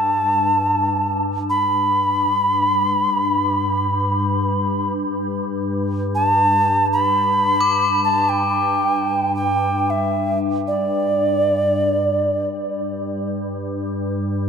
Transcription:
Already playing: G2 A5 E6
1.50 B5
6.15 A5
6.93 B5
7.61 D6
8.04 A5
8.29 G5
9.35 G5
9.90 E5
10.68 D5
11.78 G2

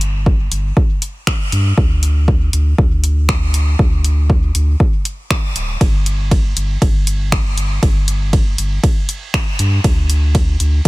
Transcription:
Already playing: G1
0.01 closed hi-hat
0.26 kick
0.52 G1, closed hi-hat
0.77 kick
1.02 closed hi-hat
1.27 finger snap, kick
1.52 G2, closed hi-hat
1.78 D2, kick
2.03 closed hi-hat
2.28 kick
2.53 D2, closed hi-hat
2.78 D2, kick
3.04 closed hi-hat
3.29 finger snap, kick
3.54 closed hi-hat
3.79 D2, kick
4.04 closed hi-hat
4.30 kick
4.55 D2, closed hi-hat
4.80 kick
5.05 closed hi-hat
5.31 finger snap, kick
5.56 D1, closed hi-hat
5.81 G1, kick, ride
6.06 closed hi-hat
6.31 kick, ride
6.57 G1, closed hi-hat
6.82 G1, kick, ride
7.07 closed hi-hat
7.32 finger snap, kick, ride
7.58 closed hi-hat
7.83 G1, kick, ride
8.08 closed hi-hat
8.33 kick, ride
8.58 G1, closed hi-hat
8.84 kick, ride
9.09 closed hi-hat
9.34 finger snap, kick, ride
9.59 G2, closed hi-hat
9.84 D2, kick, ride
10.10 closed hi-hat
10.35 kick, ride
10.60 D2, closed hi-hat

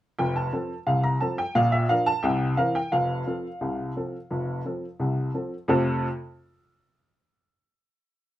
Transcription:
0.19 F1 F2 G5
0.36 A5
0.53 F3 C4 A4
0.87 C2 C3 F5
1.03 A#5
1.20 F3 C4 A4 A5
1.38 G5
1.55 A#1 A#2 F5
1.72 E5
1.89 F3 D4 A#4 F5
2.06 A5
2.23 C2 C3 G5
2.57 E3 C4 A#4 F5
2.75 G5
2.92 F1 F2 F5
3.27 F3 C4 A4
3.61 C2 C3
3.96 F3 C4 A4
4.31 F1 F2
4.65 F3 C4 A4
4.99 C2 C3
5.34 F3 C4 A4
5.68 F2 C3 A3 C4 F4 A4

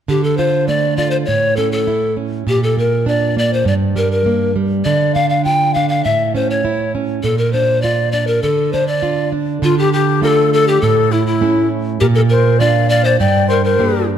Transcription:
0.08 D3 G4
0.24 A4
0.37 F4 C5
0.68 A3 D5
0.97 F4 D5
1.11 C5
1.26 A2 C#5
1.57 C#4 A4
1.72 A4
1.87 E4
2.17 C#4
2.47 A#2 G4
2.64 A4
2.77 A#3 A#4
3.06 D4 D5
3.37 A#3 D5
3.53 C5
3.65 G2 D5
3.96 G3 A#4
4.11 A#4
4.26 A#3
4.56 G3
4.85 D3 D5
5.14 D4 F5
5.29 F5
5.44 F4 G5
5.74 D4 F5
5.89 F5
6.04 A2 E5
6.35 C#4 C5
6.50 C#5
6.65 E4
6.95 C#4
7.23 A#2 A4
7.38 A#4
7.53 D4 C5
7.82 F4 D5
8.12 D4 D5
8.27 A#4
8.43 D3 A4
8.73 D4 C5
8.87 D5
9.03 F4
9.32 D4
9.62 D3 F4
9.78 G4
9.93 G4
10.22 A3 D4 F4 A4 A#4
10.28 A4
10.53 A4
10.68 G4
10.82 A2 A4
11.12 E4
11.26 E4
11.41 A3 C#4 E4
12.00 A#2 G4 A#4
12.14 A4 A#4
12.30 A#4 C5
12.60 A#3 D4 F4 D5 F5
12.89 D5 F5
13.04 C5 D5
13.20 G2 D5 G5
13.48 A#4 C5
13.64 A#4 C5
13.79 A#3 D4 G4

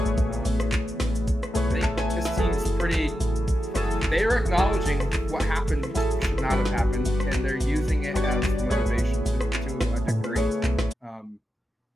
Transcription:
Already playing: C#3 E3 A3 B3 E4 G#4 B4 C#5
0.05 G#1, shaker
0.18 A1, kick, shaker
0.33 shaker
0.45 A1, open hi-hat, shaker
0.60 cross-stick, shaker
0.72 kick, clap, shaker
0.88 shaker
1.00 A1, cross-stick, snare, open hi-hat, shaker
1.15 shaker
1.28 kick, shaker
1.43 cross-stick, shaker
1.54 B1 A3 G#4 B4 C#5, open hi-hat, shaker
1.70 kick, shaker
1.82 A1 E5 A5, kick, clap, shaker
1.98 C#5 G#5, cross-stick, snare, shaker
2.10 B1, open hi-hat, shaker
2.25 B4 E5, snare, shaker
2.36 F#1 C#3 F#3 A3 E4 G#4 A4, kick, shaker
2.53 shaker
2.65 F#1, open hi-hat, shaker
2.80 cross-stick, shaker
2.93 kick, clap, shaker
3.08 shaker
3.20 A1, open hi-hat, shaker
3.36 shaker
3.48 kick, shaker
3.63 shaker
3.74 F#1 F#3 E4 G#4 A4, cross-stick, open hi-hat, shaker
3.91 shaker
4.03 F#1, kick, clap, shaker
4.18 shaker
4.30 A1, open hi-hat, shaker
4.45 F#1, shaker
4.57 F#1 F#3 E4 G#4 A4, kick, shaker
4.73 shaker
4.85 F#1, open hi-hat, shaker
5.00 cross-stick, shaker
5.13 kick, clap, shaker
5.28 shaker
5.40 F#1, cross-stick, snare, open hi-hat, shaker
5.56 shaker
5.68 kick, shaker
5.83 cross-stick, shaker
5.94 A1 F#3 E4 G#4 A4, open hi-hat, shaker
6.11 shaker
6.23 F#1, kick, clap, shaker
6.38 cross-stick, shaker
6.49 G1 D3 G3 B3 D4 F#4 B4, open hi-hat, shaker
6.65 snare, shaker
6.78 G1, kick, shaker
6.93 shaker
7.05 G1, open hi-hat, shaker
7.20 cross-stick, shaker
7.33 kick, clap, shaker
7.48 shaker
7.61 A1, open hi-hat, shaker
7.76 shaker
7.88 kick, shaker
8.04 shaker
8.14 G1 G3 D4 F#4 C#5, cross-stick, open hi-hat, shaker
8.24 D5
8.31 shaker
8.43 G1, kick, clap, shaker
8.59 shaker
8.69 A1 C#3 A3 E4 G#4 B4 C#5, open hi-hat, shaker
8.86 G#1, shaker
8.98 A1, shaker
9.13 shaker
9.26 A1, open hi-hat, shaker
9.41 cross-stick, shaker
9.53 clap, shaker
9.69 shaker
9.81 A1, cross-stick, snare, open hi-hat, shaker
9.96 shaker
10.08 A2, shaker
10.24 cross-stick, shaker
10.35 A1 A3 G#4 B4 C#5, open hi-hat, shaker
10.51 shaker
10.64 B1, clap, shaker
10.78 A1, cross-stick, snare, shaker

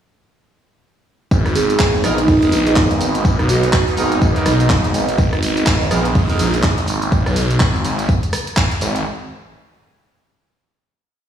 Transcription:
1.31 G#1 G#2 A#3 B3 D#4, kick, tambourine
1.46 cross-stick, snare, closed hi-hat, tambourine
1.55 G#4, open hi-hat, tambourine
1.70 closed hi-hat, tambourine
1.79 G#1, kick, snare, clap, tambourine
1.95 tambourine
2.04 A#1 B3 D#4 G#4 A#4, cross-stick, open hi-hat, tambourine
2.18 D#4, closed hi-hat, tambourine
2.28 D#4, kick, open hi-hat, tambourine
2.42 B3 D#4 G#4 A#4, snare, closed hi-hat, tambourine
2.52 A#1, open hi-hat, tambourine
2.67 closed hi-hat, tambourine
2.76 kick, snare, clap, tambourine
2.91 G#1, closed hi-hat, tambourine
3.01 open hi-hat, tambourine
3.15 closed hi-hat, tambourine
3.25 kick, tambourine
3.39 B1, cross-stick, closed hi-hat, tambourine
3.49 F#4, open hi-hat, tambourine
3.63 snare, closed hi-hat, tambourine
3.73 kick, snare, clap, tambourine
3.88 closed hi-hat, tambourine
3.97 G#1 B3 D#4 G#4 A#4, open hi-hat, tambourine
4.12 snare, closed hi-hat, tambourine
4.22 kick, tambourine
4.36 B3 D#4 G#4 A#4, snare, closed hi-hat, tambourine
4.45 B1, cross-stick, snare, open hi-hat, tambourine
4.60 closed hi-hat, tambourine
4.70 kick, snare, clap, tambourine
4.84 G#1, closed hi-hat, tambourine
4.94 open hi-hat, tambourine
5.09 G#1, closed hi-hat, tambourine
5.18 G#1, kick, tambourine
5.33 cross-stick, snare, closed hi-hat, tambourine
5.43 open hi-hat, tambourine
5.57 closed hi-hat, tambourine
5.67 G#1, kick, snare, clap, tambourine
5.82 tambourine
5.91 A#1 B3 D#4 G#4 A#4, cross-stick, open hi-hat, tambourine
6.05 closed hi-hat, tambourine
6.15 kick, open hi-hat, tambourine
6.29 B3 D#4 G#4 A#4, snare, closed hi-hat, tambourine
6.39 A#1, open hi-hat, tambourine
6.54 closed hi-hat, tambourine
6.63 kick, snare, clap, tambourine
6.78 G#1, closed hi-hat, tambourine
6.87 open hi-hat, tambourine
7.02 closed hi-hat, tambourine
7.12 kick, tambourine
7.26 B1, cross-stick, closed hi-hat, tambourine
7.36 open hi-hat, tambourine
7.50 closed hi-hat, tambourine
7.60 G#1, kick, clap, tambourine
7.75 tambourine
7.85 G#1, open hi-hat, tambourine
7.99 closed hi-hat, tambourine
8.09 kick, tambourine
8.23 closed hi-hat, tambourine
8.33 cross-stick, open hi-hat, tambourine
8.47 closed hi-hat, tambourine
8.57 kick, clap, tambourine
8.71 closed hi-hat, tambourine
8.81 G#1, open hi-hat, tambourine
8.96 closed hi-hat, tambourine

